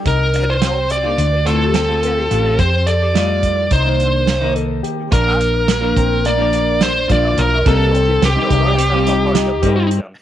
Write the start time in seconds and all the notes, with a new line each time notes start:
0.05 C2 D#4 A#4, kick, closed hi-hat
0.34 D4, closed hi-hat
0.50 C5
0.62 C4, snare, closed hi-hat
0.90 D5, closed hi-hat
1.03 A#3 D4 D#4 F4
1.17 D2 D4, closed hi-hat
1.45 A3 C4 F4 A4, closed hi-hat
1.74 C4 A4, snare, closed hi-hat
1.88 A3 C4 F4
2.03 C4, closed hi-hat
2.30 A1 A3 C4 F4 G4, closed hi-hat
2.59 F2 C4 C5, kick, closed hi-hat
2.87 A4 D5, closed hi-hat
3.14 G3 A3 D#4 F4, snare, closed hi-hat
3.43 kick, closed hi-hat
3.71 C2 D#4 C5, kick, closed hi-hat
3.85 D#3 A#3 D4
3.99 D4, closed hi-hat
4.27 snare, closed hi-hat
4.40 D#3 A#3 D#4
4.56 A4, closed hi-hat
4.83 G4, closed hi-hat
5.11 A#1 F3 A#3 D4 A#4, kick, closed hi-hat
5.41 closed hi-hat
5.68 A#3, snare, closed hi-hat
5.81 F3 A#3 D4
5.96 A#1 C4, kick, closed hi-hat
6.25 A#3 D5, closed hi-hat
6.38 F3 A#3 D4
6.53 A#3, closed hi-hat
6.81 D4 C5, snare, closed hi-hat
7.08 A#1 F3 A#3 D4 F4 D5, kick, closed hi-hat
7.38 B1 A#4, closed hi-hat
7.65 C2 G3 A#3 C4 D#4 A4, kick, closed hi-hat
7.94 C4, closed hi-hat
8.22 C2 C4 G4, snare, closed hi-hat
8.35 G3 C4 D#4
8.50 C2 D#4, kick, closed hi-hat
8.78 C4, closed hi-hat
8.93 G3 C4 F4
9.06 D#4, snare, closed hi-hat
9.34 D#4, snare, closed hi-hat
9.62 G2 G3 C4 D#4, kick, closed hi-hat
9.91 closed hi-hat